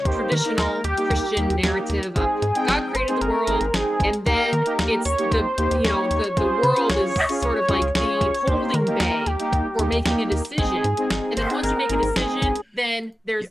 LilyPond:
<<
  \new Staff \with { instrumentName = "Analog synth lead" } { \time 4/4 \key ees \mixolydian \tempo 4 = 114 c''8 bes'8 bes'8 g'4. r4 | aes'4. c''8 bes'4 aes'8. r16 | bes'4. des''8 c''4 des''4 | c''4 des''4 des''4 des''4 |
c''8 bes'8 bes'8 g'4. r4 | aes'4. c''8 bes'4 aes'4 | }
  \new Staff \with { instrumentName = "Analog polysynth" } { \time 4/4 \key ees \mixolydian <bes ees' g'>8 r16 <bes ees' bes'>8. r16 <bes ees' g'>8 r16 <bes ees' g'>16 r16 <bes ees' g'>8. r16 | <c' ees' aes'>8 r16 <c' ees' g''>8. r16 <c' ees' aes'>8 r16 <c' ees' aes'>16 r16 <c' ees' aes'>8. r16 | <bes ees' g'>8 r16 <bes ees' g'>8. r16 <bes ees' g'>8 r16 <bes ees' g'>16 r16 <bes ees' g'>8. r16 | <des' f' aes'>8 r16 <des' f' aes'>8. r16 <des' f' aes'>8 r16 <des' f' aes'>16 r16 <des' f' aes'>8. r16 |
<bes ees' g'>8 r16 <bes ees' g'>8. r16 <bes ees' g'>8 r16 <bes ees' g'>16 r16 <bes ees' g'>8. r16 | <c' ees' aes'>8 r16 <c' ees' aes'>8. r16 <c' ees' aes'>8 r16 <c' ees' aes'>16 r16 <c' ees' aes'>8. r16 | }
  \new Staff \with { instrumentName = "Analog synth bass" } { \clef bass \time 4/4 \key ees \mixolydian ees,16 r16 ees16 r16 ees,16 r16 ees,16 r16 ees,16 r16 ees,16 ees,16 ees,16 r16 ees,16 r16 | aes,,16 r16 aes,16 r16 aes,,16 r16 aes,,16 r16 aes,,16 r16 aes,,16 aes,,16 aes,,16 r16 aes,,16 r16 | ees,16 r16 ees16 r16 ees,16 r16 ees,16 r16 ees,16 r16 ees,16 ees,16 ees,16 r16 ees,16 r16 | des,16 r16 des16 r16 des,16 r16 des,16 r16 des,16 r16 des,16 des,16 des,16 r16 des,16 r16 |
ees,16 r16 ees16 r16 ees,16 r16 ees,16 r16 ees,16 r16 ees,16 ees,16 ees,16 r16 ees,16 r16 | aes,,16 r16 aes,16 r16 aes,,16 r16 aes,,16 r16 aes,,16 r16 aes,,16 aes,,16 aes,,16 r16 aes,,16 r16 | }
  \new DrumStaff \with { instrumentName = "Drums" } \drummode { \time 4/4 <hh bd>8 hh16 hh16 <hh sn>8 hh16 hh16 <hh bd>8 hh16 hh16 <hh sn>8 hh16 hh16 | <hh bd>8 hh16 hh16 <hh sn>8 hh16 hh16 hh8 hh16 hh16 <hh sn>8 <hh bd>16 hh16 | <hh bd>8 hh16 hh16 <hh sn>8 hh16 hh16 <hh bd>8 hh16 hh16 <hh sn>8 hh16 hh16 | <hh bd>8 hh16 hh16 <hh sn>8 <hh bd>16 hh16 hh8 <hh bd>16 hh16 <hh sn>8 <hh bd>16 hh16 |
<hh bd>8 hh16 hh16 <hh sn>8 hh16 hh16 <hh bd>8 hh16 hh16 <hh sn>8 hh16 hh16 | <hh bd>8 hh16 hh16 <hh sn>8 hh16 hh16 hh8 hh16 hh16 <hh sn>8 <hh bd>16 hh16 | }
>>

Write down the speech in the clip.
traditional Christian narrative of God created the world and then it's the you know the the world is sort of like the holding bay for making a decision and then once you make a decision then there's yeah.